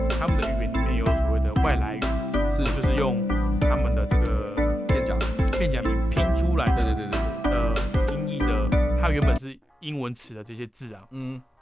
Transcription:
0.00 0.20 A1 loud
0.00 1.04 A3 medium
0.00 0.24 C4 loud
0.00 0.24 E4 medium
0.00 2.31 E4 medium
0.00 0.24 A4 loud
0.00 0.25 C5 loud
0.10 snare loud
0.10 clap medium
0.28 0.67 G1 medium
0.28 0.48 C4 medium
0.28 0.48 E4 medium
0.28 0.48 A4 medium
0.28 kick loud
0.42 0.89 E5 medium
0.42 cross-stick loud
0.42 snare medium
0.42 closed hi-hat medium
0.74 1.01 A1 medium
0.74 0.97 C4 medium
0.74 0.97 E4 medium
0.74 0.97 A4 medium
1.06 1.48 C2 loud
1.06 3.59 G3 medium
1.06 1.29 C4 loud
1.06 1.29 E4 medium
1.06 1.29 G4 loud
1.06 1.28 E5 loud
1.06 kick medium
1.06 closed hi-hat medium
1.56 1.83 C2 loud
1.56 1.76 C4 medium
1.56 1.76 E4 medium
1.56 1.76 G4 medium
1.56 1.66 F#5 medium
1.56 kick loud
1.70 closed hi-hat medium
2.02 2.17 A1 medium
2.02 2.24 C4 medium
2.02 2.25 E4 medium
2.02 2.25 G4 medium
2.02 2.14 E5 medium
2.02 snare loud
2.02 clap medium
2.34 2.75 G1 loud
2.34 2.79 B3 loud
2.34 2.79 D4 medium
2.34 4.87 D4 medium
2.34 2.80 G4 loud
2.34 2.46 D5 medium
2.34 closed hi-hat medium
2.66 snare loud
2.66 clap medium
2.83 2.95 G1 medium
2.83 3.04 B3 medium
2.83 3.04 D4 medium
2.83 3.04 G4 medium
2.83 2.93 C5 medium
2.83 kick medium
2.98 cross-stick loud
2.98 closed hi-hat medium
3.29 3.56 A1 medium
3.29 3.52 B3 medium
3.29 3.52 D4 medium
3.29 3.52 G4 medium
3.61 4.03 B1 loud
3.61 6.14 A3 medium
3.61 3.84 B3 loud
3.61 3.84 D4 medium
3.61 3.84 A4 loud
3.61 3.84 D5 loud
3.61 kick medium
3.61 closed hi-hat medium
4.11 4.38 B1 loud
4.11 4.31 B3 medium
4.11 4.31 D4 medium
4.11 4.31 A4 medium
4.11 4.21 B4 medium
4.11 kick medium
4.25 closed hi-hat medium
4.57 4.72 A1 medium
4.57 4.80 B3 medium
4.57 4.80 D4 medium
4.57 4.80 A4 medium
4.57 4.70 D5 medium
4.89 5.31 A1 loud
4.89 5.35 C4 loud
4.89 5.35 E4 medium
4.89 7.42 E4 medium
4.89 5.35 A4 loud
4.89 5.36 C5 loud
4.89 kick medium
4.89 closed hi-hat medium
5.21 snare loud
5.21 clap medium
5.39 5.77 G1 medium
5.39 5.59 C4 medium
5.39 5.59 E4 medium
5.39 5.59 A4 medium
5.39 kick medium
5.53 6.00 C5 medium
5.53 cross-stick medium
5.53 snare medium
5.53 closed hi-hat medium
5.85 6.12 A1 loud
5.85 6.07 C4 medium
5.85 6.08 E4 medium
5.85 6.08 A4 medium
6.17 6.58 C2 loud
6.17 8.70 G3 medium
6.17 6.39 C4 loud
6.17 6.39 E4 medium
6.17 6.40 G4 loud
6.17 6.39 E5 loud
6.17 kick medium
6.17 closed hi-hat medium
6.66 6.93 C2 loud
6.66 6.86 C4 medium
6.66 6.87 E4 medium
6.66 6.87 G4 medium
6.66 6.76 F#5 medium
6.66 kick medium
6.81 closed hi-hat medium
7.12 7.27 A1 loud
7.12 7.35 C4 medium
7.12 7.35 E4 medium
7.12 7.35 G4 medium
7.12 7.25 E5 medium
7.12 snare loud
7.12 clap medium
7.44 7.86 G1 loud
7.44 7.90 B3 loud
7.44 7.90 D4 medium
7.44 9.38 D4 medium
7.44 7.90 G4 loud
7.44 7.57 D5 medium
7.44 closed hi-hat medium
7.76 snare loud
7.76 clap medium
7.94 8.06 G1 loud
7.94 8.14 B3 medium
7.94 8.14 D4 medium
7.94 8.14 G4 medium
7.94 8.04 C5 medium
7.94 kick loud
8.08 cross-stick loud
8.08 closed hi-hat medium
8.40 8.67 A1 medium
8.40 8.63 B3 medium
8.40 8.63 D4 medium
8.40 8.63 G4 medium
8.72 9.14 B1 loud
8.72 9.38 A3 medium
8.72 8.95 B3 loud
8.72 8.95 D4 medium
8.72 8.95 A4 loud
8.72 8.94 D5 loud
8.72 kick medium
8.72 closed hi-hat medium
9.22 9.38 B1 loud
9.22 9.38 B3 medium
9.22 9.38 D4 medium
9.22 9.38 A4 medium
9.22 9.32 E5 medium
9.22 kick loud

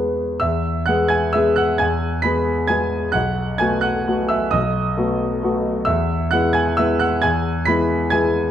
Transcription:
0.00 0.42 E2 soft
0.00 0.44 G#3 soft
0.00 0.44 B3 soft
0.00 0.45 B4 soft
0.00 0.16 G#5 medium
0.40 0.87 E2 medium
0.40 0.84 E5 medium
0.40 0.87 E6 medium
0.86 1.32 G#3 soft
0.86 1.32 B3 soft
0.86 1.32 G#4 soft
0.86 1.09 F#5 medium
0.86 1.10 F#6 medium
1.08 1.33 G#5 medium
1.08 1.34 G#6 medium
1.33 1.77 G#3 soft
1.33 1.77 B3 soft
1.33 1.77 G#4 soft
1.33 1.56 E5 medium
1.33 1.57 E6 medium
1.56 1.79 F#5 medium
1.56 1.80 F#6 medium
1.78 2.24 E2 medium
1.78 2.21 G#5 medium
1.78 2.24 G#6 medium
2.22 2.66 G#3 soft
2.22 2.66 B3 soft
2.22 2.66 G#4 soft
2.22 2.66 B5 medium
2.22 2.69 B6 medium
2.67 3.11 G#3 soft
2.67 3.11 B3 soft
2.67 3.11 G#4 soft
2.67 3.11 G#5 medium
2.67 3.14 G#6 medium
3.12 3.59 B1 medium
3.12 3.56 F#5 medium
3.12 3.59 F#6 medium
3.58 4.03 A3 soft
3.58 4.03 B3 soft
3.58 4.04 F#4 soft
3.58 3.82 G#5 medium
3.58 3.83 G#6 medium
3.81 4.26 F#5 medium
3.81 4.29 F#6 medium
4.08 4.49 A3 soft
4.08 4.49 B3 soft
4.08 4.49 F#4 soft
4.29 4.51 E5 medium
4.29 4.52 E6 medium
4.51 4.96 B1 medium
4.51 5.83 D#5 medium
4.51 5.87 D#6 medium
4.97 5.39 A3 soft
4.97 5.39 B3 soft
4.97 5.40 F#4 soft
5.43 5.84 A3 soft
5.43 5.84 B3 soft
5.43 5.84 F#4 soft
5.85 6.31 E2 medium
5.85 6.29 E5 medium
5.85 6.31 E6 medium
6.31 6.75 G#3 soft
6.31 6.76 B3 soft
6.31 6.76 E4 soft
6.31 6.54 F#5 medium
6.31 6.55 F#6 medium
6.53 6.77 G#5 medium
6.53 6.78 G#6 medium
6.77 7.20 G#3 soft
6.77 7.20 B3 soft
6.77 7.20 E4 soft
6.77 7.00 E5 medium
6.77 7.01 E6 medium
6.99 7.22 F#5 medium
6.99 7.23 F#6 medium
7.22 7.66 E2 medium
7.22 7.64 G#5 medium
7.22 7.67 G#6 medium
7.65 8.09 G#3 soft
7.65 8.09 B3 soft
7.65 8.09 E4 soft
7.65 8.09 B5 medium
7.65 8.12 B6 medium
8.10 8.51 G#3 soft
8.10 8.51 B3 soft
8.10 8.51 E4 soft
8.10 8.51 G#5 medium
8.10 8.51 G#6 medium

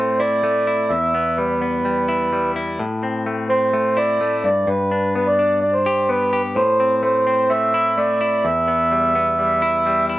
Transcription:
0.00 0.91 A2 medium
0.00 0.42 A3 medium
0.00 0.95 C4 medium
0.00 0.21 C5 medium
0.19 0.67 E4 medium
0.19 0.92 D5 medium
0.43 0.95 A3 medium
0.67 2.08 E4 medium
0.89 2.79 E2 medium
0.89 1.38 E5 loud
1.15 1.60 B3 medium
1.37 1.84 G3 soft
1.37 2.52 B4 medium
1.62 2.84 B3 medium
1.85 2.31 G3 medium
2.08 2.55 E4 medium
2.33 2.84 G3 medium
2.56 2.84 E4 medium
2.79 4.45 A2 medium
3.03 3.49 C4 medium
3.26 3.72 A3 medium
3.49 4.49 C4 medium
3.49 3.98 C5 medium
3.73 4.20 A3 medium
3.97 4.49 E4 medium
3.97 4.43 D5 medium
4.21 4.49 A3 medium
4.44 4.66 G2 medium
4.44 4.69 D5 medium
4.67 6.56 G2 medium
4.67 5.14 B4 medium
4.91 5.38 D4 medium
5.15 5.62 B3 medium
5.15 5.28 B4 medium
5.27 5.60 D5 medium
5.39 6.61 D4 medium
5.61 5.74 D5 medium
5.73 6.10 C5 medium
5.86 6.32 G4 medium
6.09 6.61 B3 medium
6.09 6.42 B4 medium
6.33 6.61 G4 medium
6.56 8.45 A2 medium
6.56 7.01 C5 medium
6.80 7.25 C4 medium
7.03 7.49 A3 medium
7.03 7.52 C5 medium
7.27 8.49 C4 medium
7.50 7.96 A3 medium
7.50 7.99 E5 loud
7.74 8.20 E4 medium
7.97 8.49 A3 medium
7.97 8.46 D5 medium
8.21 9.62 E4 medium
8.45 10.19 E2 medium
8.45 10.06 E5 loud
8.68 9.14 B3 medium
8.92 9.38 G3 medium
9.15 10.19 B3 medium
9.39 9.85 G3 medium
9.62 10.08 E4 medium
9.86 10.19 G3 medium
10.10 10.19 E4 medium

